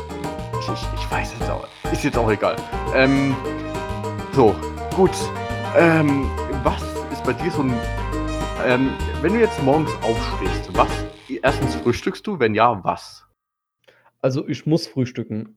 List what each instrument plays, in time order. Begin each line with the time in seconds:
Already playing: upright bass D#2
0.09 grand piano F3 G3 D4 G#4 G#5, high conga, maracas
0.24 grand piano A#4 D#5 G5 A#5, cowbell, high conga, low agogo, short guiro, maracas
0.38 upright bass A#1, cowbell, short guiro, maracas
0.53 grand piano C5 C6, cowbell, high conga, low conga, low agogo, long guiro, maracas
0.68 grand piano D5 G5 A#5 D6, high conga, low conga, low agogo, maracas
0.82 upright bass G#1, grand piano D#5 G5 A#5 D#6, cowbell, short guiro, maracas
0.97 cowbell, high conga, low agogo, short guiro, maracas
1.11 upright bass G#1, grand piano D#5 G5 G#5, cowbell, high conga, high timbale, long guiro, maracas
1.40 upright bass G#1, grand piano D#5 G5 G#5, cowbell, high conga, high timbale, long guiro, maracas
1.84 upright bass G#1, grand piano D#5 G5 G#5, cowbell, high conga, high timbale, maracas
2.14 upright bass G#1, grand piano D#5 G5 G#5, cowbell, high conga, high timbale, long guiro, maracas
2.28 trumpet section A#3 D4 G4, cowbell, high conga, low agogo, long guiro, maracas
2.43 grand piano A#3 A#4 A#5, trumpet section D4 G4 A#4, high conga, maracas
2.57 cowbell, high conga, low agogo, short guiro, maracas
2.72 upright bass A#1, grand piano G3 G4 G5, trumpet section G4 C5, cowbell, short guiro, maracas
2.86 cowbell, high conga, low conga, low agogo, long guiro, maracas
3.02 grand piano A#3 A#4 A#5, trumpet section G4 A#4 D5, high conga, low agogo
3.16 upright bass G#1, cowbell, high conga, low timbale, short guiro, maracas
3.30 grand piano G3 G4 G5, trumpet section D#4 G4 C5, cowbell, high conga, low agogo, short guiro, maracas
3.44 grand piano D#3 D#4 D#5, cowbell, high conga, low agogo, long guiro, maracas
3.60 trumpet section G4 C5 D#5, high conga
3.74 grand piano G3 G4 G5, cowbell, high conga, low agogo, short guiro, maracas
3.89 upright bass G#2, cowbell, high conga, short guiro, maracas
4.04 grand piano D#4 D#5 D#6, cowbell, high conga, low agogo, long guiro, maracas
4.18 upright bass F2, grand piano G3 G4 G5, high conga, maracas
4.33 upright bass D#2, cowbell, high conga, low timbale, low agogo, short guiro, maracas
4.47 grand piano D#4 D#5 D#6, cowbell, short guiro, maracas
4.62 trumpet section A#3 D4 G4, cowbell, high conga, low agogo, long guiro, maracas
4.77 grand piano A#3 A#4 A#5, trumpet section D4 G4 A#4, high conga, maracas
4.91 cowbell, high conga, low agogo, short guiro, maracas
5.06 upright bass G2, grand piano G3 G4 G5, cowbell, short guiro, maracas
5.20 trumpet section G4 C5, cowbell, high conga, low conga, low agogo, long guiro, maracas
5.35 grand piano A#3 A#4 A#5, trumpet section G4 A#4 D5, high conga, low agogo, maracas
5.49 upright bass G#2, cowbell, high conga, low timbale, short guiro, maracas
5.64 grand piano G3 G4 G5, trumpet section G4 C5 D#5, cowbell, high conga, low agogo, short guiro, maracas
5.79 grand piano D#3 D#4 D#5, cowbell, high conga, low agogo, long guiro, maracas
5.93 trumpet section D#4 G4 C5, high conga, maracas
6.08 grand piano G3 G4 G5, cowbell, high conga, low agogo, short guiro, maracas
6.23 upright bass D#2, cowbell, high conga, short guiro, maracas
6.37 grand piano D#4 D#5 D#6, cowbell, high conga, low agogo, long guiro, maracas
6.52 upright bass D2, grand piano G3 G4 G5, high conga, maracas
6.66 upright bass D#2, cowbell, high conga, low timbale, low agogo, short guiro, maracas
6.81 grand piano D#4 D#5 D#6, cowbell, high conga, short guiro, maracas
6.95 trumpet section A#3 D4 G4, cowbell, high conga, low agogo, long guiro, maracas
7.10 grand piano A#3 A#4 A#5, trumpet section D4 G4 A#4, high conga, maracas
7.24 cowbell, high conga, low agogo, short guiro, maracas
7.39 upright bass D#2, grand piano G3 G4 G5, cowbell, short guiro, maracas
7.54 trumpet section G4 C5, cowbell, high conga, low conga, low agogo, long guiro, maracas
7.68 grand piano A#3 A#4 A#5, trumpet section G4 A#4 D5, high conga, low conga, low agogo, maracas
7.83 upright bass G#1, cowbell, high conga, short guiro, maracas
7.97 grand piano G3 G4 G5, trumpet section D#4 G4 C5, cowbell, high conga, low agogo, short guiro, maracas
8.12 grand piano D#3 D#4 D#5, cowbell, high conga, low agogo, long guiro, maracas
8.26 trumpet section G4 C5 D#5, high conga
8.41 grand piano G3 G4 G5, cowbell, high conga, low agogo, short guiro, maracas
8.56 upright bass D#2, baritone saxophone C4, cowbell, high conga, short guiro, maracas
8.70 baritone saxophone D#4, grand piano D#4 D#5 D#6, cowbell, high conga, low agogo, maracas
8.85 upright bass D2, grand piano G3 G4 G5, high conga
8.99 upright bass D#2, baritone saxophone D#4, cowbell, high conga, low agogo, short guiro, maracas
9.14 grand piano D#4 D#5 D#6, cowbell, high conga, short guiro, maracas
9.28 trumpet section A#3 D4 G4, cowbell, high conga, low agogo, long guiro, maracas
9.43 grand piano A#3 A#4 A#5, trumpet section D4 G4 A#4, high conga, maracas
9.57 cowbell, high conga, low agogo, short guiro, maracas
9.72 upright bass A#1, grand piano G3 G4 G5, cowbell, short guiro, maracas
9.87 trumpet section G4 C5, cowbell, high conga, low conga, low agogo, long guiro, maracas
10.02 grand piano A#3 A#4 A#5, trumpet section D4 G4 A#4, high conga, low agogo, maracas
10.16 upright bass G#1, cowbell, high conga, low timbale, short guiro, maracas
10.31 grand piano G3 G4 G5, trumpet section D#4 G4 C5, cowbell, high conga, low agogo, short guiro, maracas
10.45 upright bass G#1, trumpet section D#4 G4 G#4, baritone saxophone D#4, grand piano D#4 G4 G#4, cowbell, high conga, high timbale, long guiro, maracas
10.74 upright bass G#1, baritone saxophone D#4, grand piano D#4 G4 G#4, trumpet section D#4 G4 G#4, cowbell, high conga, high timbale, long guiro, maracas
10.89 upright bass G#1, trumpet section D#4 G4 G#4, grand piano D#4 G4 G#4, baritone saxophone D#4, cowbell, high conga, high timbale, long guiro, maracas
11.47 upright bass G#1, grand piano D#4 G4 G#4, baritone saxophone D#4, trumpet section D#4 G4 G#4, cowbell, high conga, high timbale, long guiro, maracas
11.61 upright bass D#2, grand piano D#3 A#3 D4 D#4 G4 A#4, baritone saxophone G4, trumpet section A#4, low bongo, low conga, low timbale, long guiro, maracas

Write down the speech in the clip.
Ich ich ich weiß jetzt auch ist jetzt auch egal. Ähm, so, gut. Ähm, was ist bei dir so 'n ähm, wenn du jetzt morgens aufstehst, was 1. frühstückst du? Wenn ja, was? Also, ich muss frühstücken.